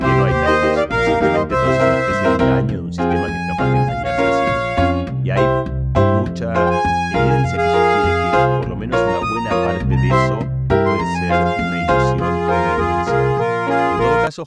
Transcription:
0.01 0.25 C2 loud
0.01 0.18 C4 medium
0.01 0.18 E4 medium
0.01 0.18 G4 medium
0.01 0.30 G4 medium
0.01 0.29 C5 medium
0.30 0.79 D#2 loud
0.30 0.46 G4 medium
0.30 0.45 C5 medium
0.45 0.52 A#3 medium
0.45 0.52 D#4 medium
0.45 0.53 G4 medium
0.45 0.74 C5 medium
0.45 0.73 D#5 loud
0.62 0.77 A#3 medium
0.62 0.78 D#4 medium
0.62 0.78 G4 medium
0.76 0.84 D5 medium
0.76 0.82 F5 medium
0.90 1.15 A#1 loud
0.90 1.19 A#4 medium
0.90 1.19 F5 loud
1.06 1.11 A#3 medium
1.06 1.12 D#4 medium
1.06 1.12 G4 medium
1.20 1.44 D#2 medium
1.20 1.36 A#3 medium
1.20 1.37 D#4 medium
1.20 1.37 G4 medium
1.20 1.35 A#4 medium
1.20 1.36 F5 medium
1.34 1.43 C5 medium
1.34 1.41 D#5 medium
1.50 1.98 C2 medium
1.50 2.36 C5 medium
1.50 2.35 E5 medium
1.65 1.70 C4 medium
1.65 1.71 E4 medium
1.65 1.71 G4 medium
1.80 1.96 C4 medium
1.80 1.96 E4 medium
1.80 1.96 A#4 medium
2.10 2.34 G2 medium
2.24 2.30 C4 medium
2.24 2.30 E4 medium
2.24 2.30 A#4 loud
2.39 2.63 C2 loud
2.39 2.55 C4 loud
2.39 2.55 E4 medium
2.39 2.55 A#4 loud
2.69 3.16 F2 medium
2.98 3.19 C4 medium
2.98 3.20 F4 medium
2.98 3.20 G#4 medium
3.10 3.12 G5 medium
3.15 3.57 G#5 medium
3.28 3.52 F2 medium
3.58 3.82 C2 loud
3.58 3.79 C4 medium
3.58 3.79 F4 medium
3.58 3.80 G#4 medium
3.58 3.73 F5 medium
3.74 3.88 G#5 medium
3.88 4.36 A#1 medium
3.88 4.02 F5 medium
4.04 4.88 C#5 medium
4.04 4.90 F5 medium
4.18 4.38 C#4 medium
4.18 4.39 F4 medium
4.18 4.39 A#4 medium
4.47 4.71 A#1 loud
4.77 5.01 F2 medium
4.77 4.98 C#4 medium
4.77 4.98 F4 medium
4.77 4.98 C#5 medium
5.07 5.54 C2 loud
5.36 5.57 E4 medium
5.36 5.57 G4 medium
5.36 5.58 C5 loud
5.66 5.90 C2 loud
5.95 6.20 G2 loud
5.95 6.16 E4 medium
5.95 6.17 G4 medium
5.95 6.17 C5 loud
6.26 6.73 F2 loud
6.54 6.76 F4 medium
6.54 6.76 G#4 medium
6.54 6.76 C5 loud
6.66 6.68 G5 medium
6.71 7.14 G#5 loud
6.85 7.09 F2 loud
7.14 7.38 C2 loud
7.14 7.35 F4 medium
7.14 7.35 G#4 medium
7.14 7.36 A#4 medium
7.14 7.29 F5 medium
7.29 7.44 G#5 medium
7.44 7.92 F2 medium
7.44 7.56 F5 medium
7.57 8.43 G#4 medium
7.57 8.45 F5 medium
7.73 7.94 F4 medium
7.73 7.95 G#4 medium
7.73 7.95 A#4 medium
8.03 8.27 F2 medium
8.33 8.57 C2 medium
8.33 8.54 F4 medium
8.33 8.54 G#4 medium
8.33 8.54 C5 loud
8.62 9.10 A#1 medium
8.92 9.13 F4 medium
8.92 9.14 A#4 medium
8.92 9.14 C#5 medium
9.08 9.22 A#5 medium
9.22 9.46 A#1 medium
9.22 9.37 D#6 loud
9.37 9.51 A#5 medium
9.50 9.75 F2 medium
9.50 9.72 F4 medium
9.50 9.72 A#4 medium
9.50 9.72 C#5 medium
9.50 9.66 D#6 medium
9.62 9.65 A5 medium
9.67 9.81 A#5 medium
9.80 10.28 C2 loud
9.92 9.94 A5 medium
9.96 10.11 A#5 medium
10.10 10.31 E4 medium
10.10 10.32 G4 medium
10.10 10.32 C5 medium
10.10 10.25 E5 medium
10.10 10.26 C6 medium
10.41 10.64 C2 loud
10.70 10.94 G2 loud
10.70 10.91 E4 medium
10.70 10.91 G4 medium
10.70 10.91 A#4 loud
10.86 11.00 C6 medium
10.99 11.47 F2 loud
10.99 11.14 A#5 medium
11.15 11.29 G#5 medium
11.29 11.50 F4 medium
11.29 11.51 G#4 medium
11.29 11.51 C5 medium
11.29 11.43 F5 loud
11.44 12.02 F5 medium
11.59 11.83 F2 loud
11.88 12.13 C2 medium
11.88 12.09 F4 medium
11.88 12.10 G#4 medium
11.88 12.10 C5 loud
12.18 12.66 F2 medium
12.18 12.47 F4 medium
12.18 12.50 G#4 medium
12.48 12.69 F4 medium
12.48 12.76 F4 medium
12.48 12.69 G#4 medium
12.48 12.80 A#4 loud
12.48 12.69 C5 medium
12.78 13.02 F2 medium
12.78 13.06 F4 medium
12.78 13.09 G#4 medium
13.06 13.31 C2 loud
13.06 13.28 F4 medium
13.06 13.37 F4 medium
13.06 13.28 G#4 medium
13.06 13.28 A#4 medium
13.10 13.40 G#4 medium
13.37 13.85 A#1 medium
13.37 13.66 F4 medium
13.37 13.69 A#4 medium
13.66 13.88 C#4 medium
13.66 13.88 F4 medium
13.66 13.96 F4 medium
13.66 13.99 G#4 medium
13.66 13.88 A#4 medium
13.97 14.21 A#1 medium
13.97 14.25 F4 medium
13.97 14.26 A#4 loud

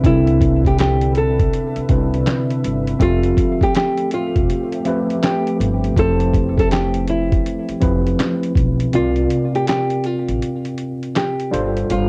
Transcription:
0.00 1.48 C2 loud
0.00 0.03 C3 medium
0.00 1.30 C3 medium
0.00 2.96 D3 medium
0.00 0.04 C4 medium
0.00 1.30 C4 medium
0.00 0.04 D4 medium
0.00 2.97 D4 medium
0.00 0.05 E4 medium
0.00 1.91 B4 medium
0.00 2.96 B4 medium
0.00 8.89 E5 medium
0.00 kick loud
0.04 1.31 D4 medium
0.04 1.31 E4 medium
0.04 0.62 E4 loud
0.04 1.31 A4 medium
0.04 closed hi-hat medium
0.27 closed hi-hat soft
0.41 kick medium
0.41 closed hi-hat medium
0.65 0.78 G4 medium
0.65 kick medium
0.65 closed hi-hat soft
0.78 1.13 G4 medium
0.78 snare loud
0.78 clap medium
0.78 closed hi-hat medium
1.01 closed hi-hat medium
1.15 2.97 A4 medium
1.15 closed hi-hat medium
1.39 kick loud
1.39 closed hi-hat soft
1.53 closed hi-hat medium
1.76 muted upright bass stroke medium
1.76 closed hi-hat medium
1.89 2.20 C2 medium
1.89 2.86 C3 medium
1.89 2.87 C4 medium
1.89 2.87 D4 medium
1.89 2.87 E4 medium
1.89 2.88 B4 medium
1.89 kick medium
1.89 closed hi-hat medium
2.14 closed hi-hat soft
2.27 snare loud
2.27 clap medium
2.27 closed hi-hat medium
2.50 closed hi-hat soft
2.64 2.94 G1 medium
2.64 closed hi-hat medium
2.87 closed hi-hat medium
2.99 3.31 F1 loud
2.99 4.26 F3 medium
2.99 8.89 F3 medium
2.99 8.89 A3 medium
2.99 4.26 C4 medium
2.99 3.58 F4 loud
2.99 8.89 G4 medium
2.99 4.27 G4 medium
2.99 4.27 A4 medium
2.99 4.26 E5 medium
2.99 kick loud
2.99 closed hi-hat medium
3.23 closed hi-hat soft
3.37 kick medium
3.37 closed hi-hat medium
3.61 3.74 G4 medium
3.61 kick medium
3.61 closed hi-hat soft
3.75 4.09 G4 medium
3.75 snare loud
3.75 clap medium
3.75 closed hi-hat medium
3.97 closed hi-hat medium
4.11 5.20 F4 medium
4.11 closed hi-hat medium
4.36 4.47 E1 medium
4.36 kick loud
4.36 closed hi-hat medium
4.50 closed hi-hat medium
4.72 closed hi-hat soft
4.85 5.83 F3 medium
4.85 5.83 C4 medium
4.85 5.84 G4 medium
4.85 5.84 B4 medium
4.85 5.83 E5 medium
4.85 closed hi-hat medium
5.10 closed hi-hat soft
5.23 5.57 G4 medium
5.23 snare loud
5.23 clap loud
5.23 closed hi-hat medium
5.47 closed hi-hat soft
5.60 5.91 G1 loud
5.60 closed hi-hat medium
5.84 closed hi-hat soft
5.96 7.41 F1 loud
5.96 7.23 F3 medium
5.96 7.23 C4 medium
5.96 7.23 E4 medium
5.96 7.24 G4 medium
5.96 6.55 A4 medium
5.96 7.24 C5 medium
5.96 kick loud
5.96 closed hi-hat medium
6.20 closed hi-hat medium
6.34 kick medium
6.34 closed hi-hat medium
6.58 6.71 A4 medium
6.58 kick loud
6.58 snare soft
6.58 closed hi-hat soft
6.71 7.05 G4 medium
6.71 snare loud
6.71 clap medium
6.71 closed hi-hat medium
6.94 closed hi-hat medium
7.07 8.90 E4 medium
7.07 closed hi-hat medium
7.32 kick loud
7.32 closed hi-hat medium
7.46 closed hi-hat medium
7.69 muted upright bass stroke soft
7.69 closed hi-hat medium
7.80 8.13 F1 medium
7.80 8.78 F3 medium
7.80 8.79 C4 medium
7.80 8.79 E4 medium
7.80 8.79 G4 medium
7.80 8.80 B4 medium
7.80 kick loud
7.80 closed hi-hat medium
8.07 closed hi-hat soft
8.20 snare loud
8.20 clap medium
8.20 closed hi-hat medium
8.43 closed hi-hat soft
8.55 8.87 B1 medium
8.55 kick loud
8.55 closed hi-hat medium
8.80 closed hi-hat medium
8.93 9.24 C2 medium
8.93 10.19 C3 medium
8.93 10.19 C4 medium
8.93 10.20 F4 medium
8.93 9.51 F4 loud
8.93 10.20 A#4 medium
8.93 10.20 D5 medium
8.93 closed hi-hat medium
9.16 closed hi-hat soft
9.30 closed hi-hat medium
9.55 9.67 G4 medium
9.55 closed hi-hat soft
9.67 10.06 G4 medium
9.67 snare loud
9.67 clap medium
9.67 closed hi-hat medium
9.90 closed hi-hat soft
10.04 11.12 F4 medium
10.04 closed hi-hat medium
10.28 10.39 A1 medium
10.28 closed hi-hat medium
10.42 closed hi-hat medium
10.65 closed hi-hat soft
10.78 closed hi-hat medium
11.03 closed hi-hat soft
11.16 11.49 G4 medium
11.16 snare loud
11.16 clap medium
11.16 closed hi-hat medium
11.40 closed hi-hat soft
11.51 11.83 G1 medium
11.51 12.09 G3 medium
11.51 12.09 D4 medium
11.51 12.09 F4 medium
11.51 12.09 A4 medium
11.51 12.09 C5 medium
11.51 closed hi-hat medium
11.77 closed hi-hat medium
11.90 12.09 G1 medium
11.90 12.09 F4 medium
11.90 closed hi-hat medium

